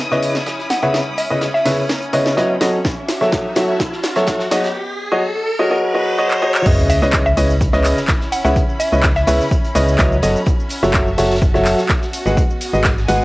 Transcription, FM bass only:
6.66 7.00 C#2 loud
7.02 7.35 C#2 loud
7.37 7.71 C#2 loud
7.73 7.94 C#2 loud
8.45 8.56 C#2 loud
8.93 9.25 C#2 loud
9.28 9.40 C#2 medium
9.75 9.97 C#2 medium
9.99 10.21 C#2 loud
10.23 10.36 F#1 loud
10.83 11.16 F#1 medium
11.18 11.52 F#1 medium
11.54 11.75 F#1 loud
12.26 12.37 G#1 loud
12.73 13.06 G#1 medium
13.08 13.21 G#1 medium

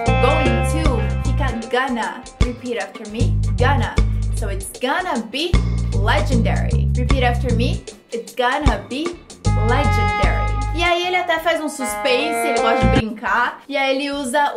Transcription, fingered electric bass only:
0.07 0.44 A#1 loud
0.46 0.82 C#2 medium
0.86 1.22 C2 medium
1.25 1.48 A#1 medium
3.21 3.56 G#1 medium
3.59 3.82 F#1 medium
3.98 4.58 G#1 medium
5.55 5.91 A#1 medium
5.94 6.30 G#1 medium
6.33 6.69 A#1 loud
6.72 7.08 C#2 medium
7.11 7.47 C2 medium
7.50 7.73 A#1 medium
9.46 9.82 G#1 loud
9.85 10.07 F#1 medium
10.24 10.83 G#1 medium
12.83 12.96 A#1 loud
12.97 13.01 C2 medium

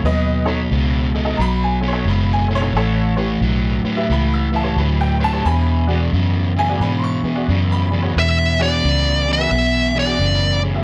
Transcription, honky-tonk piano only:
0.05 0.45 B4 medium
0.05 0.47 D#5 loud
0.45 0.58 D#4 medium
0.45 0.59 A4 medium
0.45 0.59 C#5 medium
1.14 1.21 A4 soft
1.14 1.21 D#5 medium
1.25 1.38 D#4 medium
1.25 1.38 A4 medium
1.25 1.38 D#5 medium
1.37 1.42 A#5 medium
1.41 1.62 B5 loud
1.64 1.85 G#5 medium
1.81 1.88 A4 soft
1.81 1.86 C#5 soft
1.88 1.91 C#5 medium
1.93 2.06 D#4 medium
1.93 2.06 A4 medium
1.93 2.06 C#5 medium
2.09 2.30 B5 medium
2.33 2.53 G#5 medium
2.48 2.55 A4 soft
2.48 2.54 C#5 soft
2.55 2.60 C#5 loud
2.61 2.74 D#4 medium
2.61 2.74 A4 medium
2.61 2.74 C#5 medium
2.77 3.16 A4 loud
2.77 3.15 C#5 loud
3.16 3.29 G4 medium
3.16 3.29 B4 medium
3.16 3.29 C#5 medium
3.84 3.91 B4 soft
3.84 3.91 C#5 soft
3.96 4.09 G4 medium
3.96 4.09 B4 medium
3.96 4.09 E5 medium
4.12 4.33 B5 medium
4.34 4.55 E6 medium
4.52 4.58 B4 soft
4.52 4.59 E5 soft
4.52 4.77 A5 medium
4.63 4.76 G4 medium
4.63 4.77 B4 medium
4.63 4.77 C#5 medium
4.78 5.00 B5 medium
5.01 5.22 G5 medium
5.19 5.26 B4 soft
5.19 5.26 C#5 medium
5.24 5.45 A5 loud
5.33 5.45 G4 medium
5.33 5.45 B4 medium
5.33 5.45 C#5 medium
5.45 5.85 G#5 medium
5.45 5.87 B5 loud
5.87 6.00 F#4 medium
5.87 6.00 G#4 medium
5.87 6.00 D5 medium
6.57 6.63 G#4 soft
6.57 6.63 E5 soft
6.57 6.80 G#5 loud
6.69 6.81 F#4 medium
6.69 6.81 G#4 medium
6.69 6.81 D5 medium
6.81 7.03 B5 medium
6.99 7.06 C6 medium
7.04 7.69 C#6 loud
7.23 7.30 G#4 soft
7.23 7.30 B4 soft
7.35 7.48 F#4 medium
7.35 7.48 G#4 medium
7.35 7.48 D5 medium
7.72 8.07 B5 loud
7.90 7.97 G#4 soft
7.90 7.97 D5 medium
8.02 8.15 F#4 medium
8.02 8.15 G#4 medium
8.02 8.15 C#5 medium
8.59 8.72 F#4 medium
8.59 8.72 G#4 medium
8.59 8.72 D5 medium
9.26 9.33 G#4 soft
9.26 9.33 D5 soft
9.38 9.51 F#4 medium
9.38 9.51 G#4 medium
9.38 9.51 B4 medium
9.94 10.01 G#4 soft
9.94 10.01 D5 soft
10.06 10.19 F#4 medium
10.06 10.19 G#4 medium
10.06 10.19 D5 medium
10.63 10.69 G#4 soft
10.63 10.69 C#5 soft
10.74 10.83 F#4 medium
10.74 10.83 G#4 medium
10.74 10.83 E5 medium

